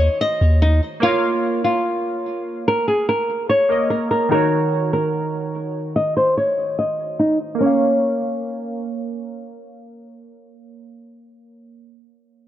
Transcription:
Already playing: D#3 D#4 F#4 C#5
0.21 D#5
0.41 D#2
0.62 D#4
1.00 A#3 F4 A#4 C#5
1.06 F5
1.64 F4
2.68 A#4
2.88 G#4
3.09 A#4
3.49 C#5
3.69 A#3 A#4 C#5 D#5
3.90 A#4
4.11 A#4
4.29 D#3 D#4 F#4 A#4
4.34 C#5
4.93 A#4
5.96 D#5
6.17 C5
6.37 C#5
6.79 D#5
7.19 D#4
7.55 A#3 A#4
7.61 C#4 C#5
7.66 F5

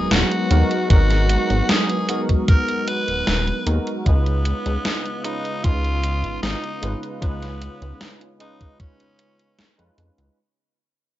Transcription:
Already playing: F#3 G#3 B3 D#4 F#4 G#4 A#4 A#5
0.11 D#1 F#4, snare, closed hi-hat
0.32 closed hi-hat
0.50 D#2 G#3 B3 D#4 F#4 A#4, closed hi-hat
0.71 closed hi-hat
0.89 G#1 G#3 B3 D#4 F#4 A#4, kick, closed hi-hat
1.11 snare, closed hi-hat
1.29 closed hi-hat
1.50 G#1, closed hi-hat
1.69 G#4, snare, closed hi-hat
1.90 closed hi-hat
2.08 G#3 B3 D#4 F#4 A#4, closed hi-hat
2.29 kick, closed hi-hat
2.48 A#4, kick, closed hi-hat
2.69 closed hi-hat
2.88 B4, closed hi-hat
3.08 D#1, closed hi-hat
3.27 D#1, snare, closed hi-hat
3.47 closed hi-hat
3.66 D#2 G#3 B3 D#4 F#4 A#4, closed hi-hat
3.87 closed hi-hat
4.05 C#2 C#3 G#3 B3 C#4 D#4 F4 B4, kick, closed hi-hat
4.26 closed hi-hat
4.45 closed hi-hat
4.66 C#2, closed hi-hat
4.85 snare, closed hi-hat
5.05 closed hi-hat
5.24 G#3 C#4 D#4 F4 B4, closed hi-hat
5.45 closed hi-hat
5.64 C#2 F4, kick, closed hi-hat
5.84 closed hi-hat
6.03 closed hi-hat
6.24 G#1, closed hi-hat
6.42 G#1 D#4, snare, closed hi-hat
6.64 closed hi-hat
6.82 G#1 G#3 C#4 D#4 F4 B4, closed hi-hat
7.03 closed hi-hat
7.20 C#2 G#3 B3 C#4 D#4 F4 B4, kick, closed hi-hat
7.42 snare, closed hi-hat
7.62 closed hi-hat
7.82 C#2, closed hi-hat
8.01 snare, closed hi-hat
8.21 closed hi-hat
8.39 G#3 C#4 D#4 F4 B4, closed hi-hat
8.61 kick, closed hi-hat
8.80 C#4, kick, closed hi-hat
9.00 closed hi-hat
9.19 closed hi-hat
9.40 closed hi-hat
9.59 snare, closed hi-hat
9.78 F2 G#3 C#4 D#4 F4 B4, closed hi-hat
9.98 F2, closed hi-hat
10.18 C#2, closed hi-hat

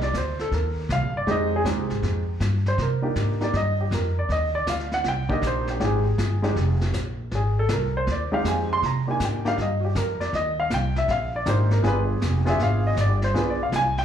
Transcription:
Already playing: C2
0.01 D5, snare
0.13 D2, kick, snare, hi-hat pedal
0.17 C5
0.39 A4, snare
0.51 D#2 A#4, brush sweep, kick, snare
0.89 C2 F5, kick, snare, hi-hat pedal
1.01 A#1
1.13 G1 D5
1.27 F2 G#3 C4 D#4 G4 D#5, brush sweep, kick, snare
1.56 G#4
1.64 D#2 G#3 C4 D#4 G4, kick, snare, hi-hat pedal
1.77 C2
1.90 G#1, snare
2.02 F2, brush sweep, kick, snare
2.40 G2, kick, snare, hi-hat pedal
2.66 C5, snare
2.78 C3, brush sweep, kick, snare
2.82 A#4
3.02 A#3 D4 D#4 G4
3.16 G#2, kick, snare, hi-hat pedal
3.41 A#3 D4 D#4 G4 D5, snare
3.53 G2 D#5, brush sweep, kick, snare
3.81 G4
3.91 F2 A#4, kick, snare, hi-hat pedal
4.19 D5
4.29 D#2 D#5, brush sweep, kick, snare
4.55 D5
4.67 D2 F5, kick, snare, hi-hat pedal
4.79 snare
4.91 F#5, snare
5.04 C2, brush sweep, kick, snare
5.08 G5
5.29 A#3 D4 D#4 G4 D#5, kick
5.42 A#1, kick, snare, hi-hat pedal
5.47 C5
5.67 G4, snare
5.80 G#1 G#3 C4 D#4 G4, brush sweep, kick, snare
5.85 G#4
6.18 G1, kick, snare, hi-hat pedal
6.42 G#3 C4 D#4 G4, snare
6.56 F1, brush sweep, kick, snare
6.81 snare
6.93 A#1, kick, snare, hi-hat pedal
7.31 G#1 G#4, brush sweep, kick, snare
7.59 A4
7.69 C2, kick, snare, hi-hat pedal
7.73 A#4
7.97 C5
8.07 D#2, brush sweep, kick, snare
8.12 D5
8.32 G#3 C4 D#4 G4 F5
8.44 F2 G#5, kick, snare, hi-hat pedal
8.73 C6
8.82 C3 A#5, brush sweep, kick, snare
9.07 A#3 D4 D#4 G4 G#5
9.20 G#2, kick, snare, hi-hat pedal
9.24 G5
9.45 A#3 D4 D#4 G4 F5, snare
9.57 G2, brush sweep, kick, snare
9.62 D#5
9.80 F#4
9.85 G4
9.95 F2 A#4, kick, snare, hi-hat pedal
10.20 D5, snare
10.33 D#2 D#5, brush sweep, kick, snare
10.60 F5
10.70 C2 G5, kick, snare, hi-hat pedal
10.96 E5, snare
11.08 A#1 F5, brush sweep, kick, snare
11.36 D5
11.46 G#1 A#3 D4 D#4 G4 C5, kick, snare, hi-hat pedal
11.71 A#4, snare
11.82 G1 B3 D4 F4 G#4, brush sweep, kick, snare
11.87 B4
12.21 F1, kick, snare, hi-hat pedal
12.45 B3 D4 F4 G#4, snare
12.50 E5
12.59 G#1 F5, brush sweep, kick, snare
12.87 D#5
12.96 G1, kick, snare, hi-hat pedal
13.01 D5
13.22 C5, snare
13.34 B1 B3 D4 F4 G#4 B4, brush sweep, kick, snare
13.50 D5
13.63 F5
13.72 C2 G#5, kick, snare, hi-hat pedal
13.98 G5, snare

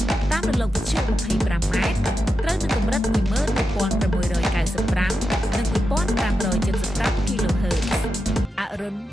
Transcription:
0.10 G3, kick, cross-stick, snare, clap, closed hi-hat
0.21 G1 A#3, snare
0.32 G3, closed hi-hat, open hi-hat
0.43 G1 A3, cross-stick, closed hi-hat
0.53 G3, kick, closed hi-hat
0.75 A1, kick, cross-stick, closed hi-hat, open hi-hat
0.86 A1 A#3, snare, closed hi-hat
0.97 G3, kick, snare, clap, closed hi-hat
1.08 G1 A#3, cross-stick
1.19 G3, closed hi-hat, open hi-hat
1.30 G1 A3, snare, closed hi-hat
1.40 G3, kick, cross-stick, closed hi-hat
1.62 G1, snare, closed hi-hat, open hi-hat
1.73 G1 A#3, cross-stick, snare, closed hi-hat
1.84 G3, kick, snare, clap, closed hi-hat, open hi-hat
1.95 G2 A#3, open hi-hat
2.06 G3, kick, cross-stick, clap, closed hi-hat, open hi-hat
2.17 A1 A3, closed hi-hat
2.27 G3, kick, closed hi-hat
2.39 cross-stick
2.49 G1, closed hi-hat, open hi-hat
2.60 G1 G3, closed hi-hat
2.71 kick, cross-stick, snare, clap, closed hi-hat
2.82 G2 A3, closed hi-hat
2.93 A3, closed hi-hat, open hi-hat
3.04 G1 A3, cross-stick, closed hi-hat
3.14 G3, kick, cross-stick, closed hi-hat
3.26 G3, snare
3.36 G1, snare, closed hi-hat, open hi-hat
3.47 G1 A#3, cross-stick, snare, closed hi-hat
3.58 kick, snare, clap, closed hi-hat
3.69 G1 A#3, snare
3.80 G3, cross-stick, closed hi-hat, open hi-hat
3.91 G1 A3, closed hi-hat
4.01 G3, kick, closed hi-hat
4.13 G3, cross-stick
4.23 A1, kick, closed hi-hat, open hi-hat
4.34 A1 A#3, snare, closed hi-hat
4.45 kick, cross-stick, snare, clap, closed hi-hat
4.56 G1 A#3
4.66 G3, closed hi-hat, open hi-hat
4.78 G1 A3, cross-stick, snare, closed hi-hat
4.88 G3, kick, closed hi-hat
5.00 G3
5.10 G1, cross-stick, snare, closed hi-hat, open hi-hat
5.21 G1 A#3, snare, closed hi-hat
5.32 kick, snare, clap, closed hi-hat, open hi-hat
5.43 G2 A#3, cross-stick, open hi-hat
5.53 G3, kick, clap, closed hi-hat, open hi-hat
5.65 A1 A3, snare, closed hi-hat
5.75 G3, kick, cross-stick, closed hi-hat
5.87 G3
5.97 G1, closed hi-hat, open hi-hat
6.08 G1 A#3, cross-stick, closed hi-hat
6.19 kick, snare, clap, closed hi-hat
6.30 F1 A#3, closed hi-hat
6.40 G3, cross-stick, closed hi-hat, open hi-hat
6.52 F1 A3, closed hi-hat
6.62 G3, kick, closed hi-hat
6.74 G3, cross-stick, snare
6.84 G1, snare, closed hi-hat, open hi-hat
6.95 G1 A#3, snare, closed hi-hat
7.06 kick, cross-stick, snare, clap, closed hi-hat
7.17 G1 A#3, snare
7.27 G3, closed hi-hat, open hi-hat
7.39 G1 A3, cross-stick, closed hi-hat
7.49 G3, kick, closed hi-hat
7.60 G3
7.71 A1, kick, cross-stick, snare, closed hi-hat, open hi-hat
7.77 snare, closed hi-hat
7.82 A1 A#3, snare, closed hi-hat
7.87 snare, closed hi-hat
7.93 kick, snare, clap, closed hi-hat
8.04 G1 A#3, cross-stick
8.14 G3, closed hi-hat, open hi-hat
8.26 G1 A3, snare, closed hi-hat
8.36 G3, kick, cross-stick, closed hi-hat

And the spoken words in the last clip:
តាមរលកវិទ្យុ 25m ត្រូវនឹងកម្រិត11695និង 1575 kHz អរុន